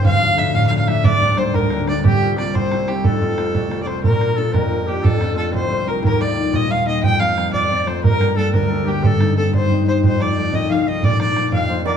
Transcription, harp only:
X:1
M:6/8
L:1/8
Q:3/8=120
K:F
V:1 name="Harp"
[D,,,D,,] [F,A,D] [F,A,D] A,, [F,A,D] [F,A,D] | [D,,,D,,] [G,B,D] [G,B,D] D,, [G,B,D] [G,B,D] | C,, [G,CF] [G,CF] C,, [G,CE] [G,CE] | [F,,,F,,] [A,CF] [A,CF] C,, [A,CF] [A,CF] |
[K:Bb] B,, [B,DF] [B,DF] F,, [B,DF] [B,DF] | F,, [A,CF] [A,CF] C,, [A,CF] [A,CF] | E,, [G,B,E] [G,B,E] B,, [G,B,E] [G,B,E] | F,, [F,B,C] [F,B,C] F,, [F,A,C] [F,A,C] |
G,, [G,B,D] [G,B,D] D,, [G,B,D] [G,B,D] | G,, [G,CE] [G,CE] G,, [G,CE] [G,CE] | F,, [F,A,E] [F,A,E] C,, [F,A,E] [F,A,E] | B,, [F,B,D] [F,B,D] F,, [F,B,D] [F,B,D] |]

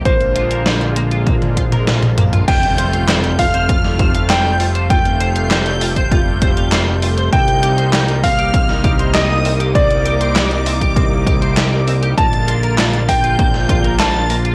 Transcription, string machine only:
X:1
M:4/4
L:1/8
Q:1/4=99
K:Fmix
V:1 name="String machine"
z8 | g'3 f'3 g' z | g'8 | g'3 f'3 e' z |
d'8 | a'3 g'3 a' z |]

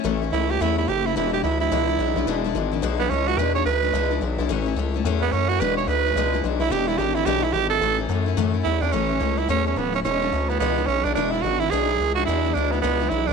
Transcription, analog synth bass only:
X:1
M:4/4
L:1/8
Q:"Swing" 1/4=216
K:A
V:1 name="Analog synth bass" clef=bass
A,,,2 C,,2 E,,2 F,,,2 | E,,,2 D,,2 C,,2 B,,, B,,, | E,,,2 G,,,2 B,,,2 C,,2 | E,,2 D,,2 C,,2 B,,, B,,, |
A,,,2 C,,2 E,,2 F,,2 | E,,,2 D,,2 C,,2 B,,, B,,, | E,,,2 G,,,2 B,,,2 G,,,2 | A,,,2 F,,2 F,,2 E,, E,, |
A,,,2 C,,2 E,,2 D,,,2 | E,,,2 D,,2 C,,2 B,,, B,,, | E,,,2 G,,,2 B,,,2 C,,2 | E,,2 D,,2 C,,2 B,,, B,,, |]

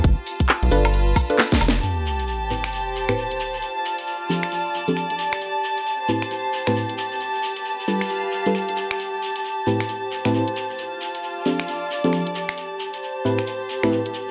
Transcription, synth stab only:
X:1
M:4/4
L:1/16
Q:"Swing 16ths" 1/4=134
K:Am
V:1 name="Synth stab"
z6 [DFAB] z4 [DFAB] z4 | z6 [A,,CEGB] z4 [A,,CEGB]2 z3 | z6 [F,CDGA] z4 [F,CDGA]2 z3 | z6 [A,,CEGB] z4 [A,,CEGB]2 z3 |
z6 [G,DFAB] z4 [G,DFAB] z4 | z6 [A,,CEGB] z4 [A,,CEGB]2 z3 | z6 [F,CDGA] z4 [F,CDGA]2 z3 | z6 [A,,CEGB] z4 [A,,CEGB]2 z3 |]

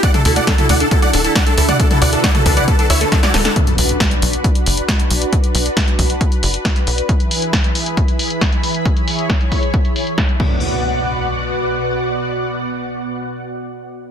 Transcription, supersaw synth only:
X:1
M:4/4
L:1/16
Q:1/4=136
K:Bm
V:1 name="Supersaw synth"
[df] A A [df] A A [df] A A [df] A A [df] A A [df] | A A [df] A [df] A A [df] A A [ce] A A [Fd] A A | z16 | z16 |
z16 | z16 | z16 | z16 |]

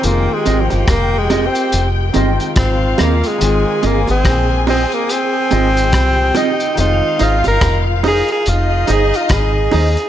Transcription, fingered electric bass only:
X:1
M:4/4
L:1/16
Q:"Swing 16ths" 1/4=71
K:Fm
V:1 name="Fingered electric bass" clef=bass
F,,, z A,,, G,,, F,,,3 z F,,,2 G,,, z A,,,2 E,, z | A,,, z G,,, A,,, B,,,3 z3 A,,,2 C,,2 z2 | F,,, z A,,, G,,, F,,,3 z F,,,2 G,,, z A,,,2 E,, z |]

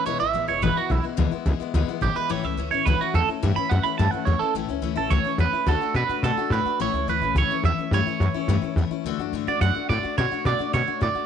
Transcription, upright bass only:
X:1
M:4/4
L:1/8
Q:1/4=214
K:A
V:1 name="Upright bass" clef=bass
E,,, G,,, A,,, E,,, G,,, z B,,, z | D,, z C,, z D,, z G,,, z | A,,, C,, D,, A,,, C,, z E,, z | =G,, z F,, z G,, z E,, z |
A,,, C,, D,, A,,, C,, z E,, z | D,, z B,, z B,, z A,, z | A,,, C,, D,, A,,, C,, z E,, z | =G,, z F,, z G,, z E,, z |
D,, F,, =G,, D,, F,, z A,, z | B,, z B,, z B,, z A,, z |]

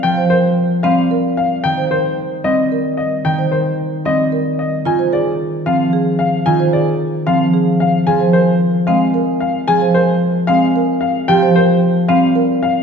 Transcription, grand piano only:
X:1
M:3/4
L:1/16
Q:1/4=112
K:Fm
V:1 name="Grand piano"
g z c z3 f z3 f z | g z c z3 e z3 e z | g z c z3 e z3 e z | a z =d z3 f z3 f z |
a z =d z3 f z3 f z | a z c z3 f z3 f z | a z c z3 f z3 f z | g z c z3 f z3 f z |]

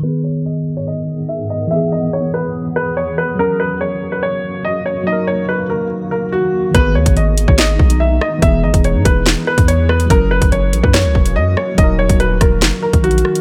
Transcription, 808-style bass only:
X:1
M:4/4
L:1/16
Q:1/4=143
K:G#m
V:1 name="808-style bass" clef=bass
z16 | z16 | z16 | z16 |
G,,,2 D,, G,,, G,,,3 G,,,3 B,,,4 z2 | E,,,2 G,,, E,,,2 G,, E,,,3 z2 E,,4- E,, | F,,,3 F,,, F,,,2 A,,, F,,2 C,, E,,,2 F,,2 z2 | D,,,3 D,,,3 D,,,2 F,,, z2 A,,,3 z2 |]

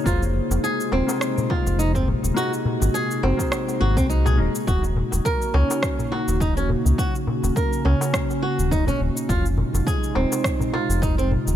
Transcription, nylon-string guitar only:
X:1
M:4/4
L:1/16
Q:"Swing 16ths" 1/4=104
K:Ebdor
V:1 name="Nylon-string guitar"
F z3 A2 C4 F2 E C z2 | G z3 A2 C4 G C E A z2 | G z3 B2 D4 G2 E D z2 | G z3 B2 D4 G2 E D z2 |
F z3 A2 C4 F2 E C z2 |]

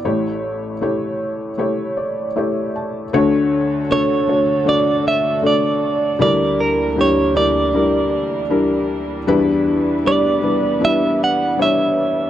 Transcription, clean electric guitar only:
X:1
M:4/4
L:1/8
Q:1/4=78
K:D
V:1 name="Clean electric guitar"
z8 | z2 c2 d e d2 | d _B c d4 z | z2 d2 e f e2 |]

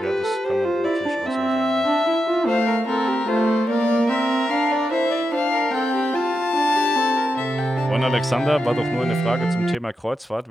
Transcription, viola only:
X:1
M:6/8
L:1/16
Q:3/8=49
K:F
V:1 name="Viola"
G A G F E D C3 D E F | A,2 C2 A,2 B,2 C2 D2 | E2 D2 C2 F2 D2 C2 | z12 |]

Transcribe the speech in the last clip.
Ja, das kann man natürlich auch so sehen, ja. Moin Alexander, war doch nur eine Frage zum Thema Kreuzfahrt.